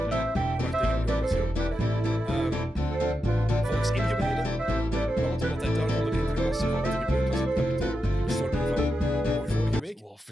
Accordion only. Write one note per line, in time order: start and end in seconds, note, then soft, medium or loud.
0.11 0.34 C5 medium
0.35 0.58 E5 medium
0.73 0.95 C5 medium
1.09 1.20 B4 medium
1.21 1.43 A4 medium
1.57 1.69 G4 medium
1.70 2.66 E4 medium
2.91 3.12 A4 medium
3.26 3.47 F4 medium
3.63 3.95 B4 medium
3.98 4.20 C5 medium
4.22 4.43 E5 medium
4.58 4.80 C5 medium
4.94 5.05 B4 medium
5.07 5.30 A4 medium
5.42 5.47 G4 medium
5.54 6.33 E4 medium
6.37 6.48 A4 medium
6.50 6.85 A4 medium
6.85 7.09 C5 medium
7.09 7.31 A4 medium
7.33 7.44 A4 medium
7.46 7.78 A4 medium
7.80 7.92 F4 medium
7.93 8.28 F4 medium
8.28 8.52 A4 medium
8.53 8.77 G#4 medium
8.77 8.83 F4 medium
8.90 9.45 G#4 medium